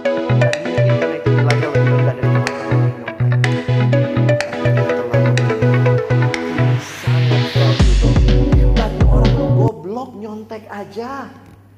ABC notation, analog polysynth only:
X:1
M:4/4
L:1/16
Q:1/4=124
K:Emix
V:1 name="Analog polysynth"
[B,EGB]3 z2 [B,EGB] z [B,EGd]2 z [B,EGB] z [B,EGB] z [B,EGB]2- | [B,EGB] z [B,EGc]4- [B,EGc] z4 z [B,EGB] z [B,EGB] z | [B,DEG]3 z2 [B,EGB] z [B,EGB]2 z [B,EGB] z [B,EGB] z [B,EGB]2- | [B,EGB] z [B,EGB]4- [B,EGB] z4 z [B,EGB] z [B,EGc] z |
z2 [CDFB] [CDFB]4- [CDFB] z3 [CDFB] z [CDFc]3 |]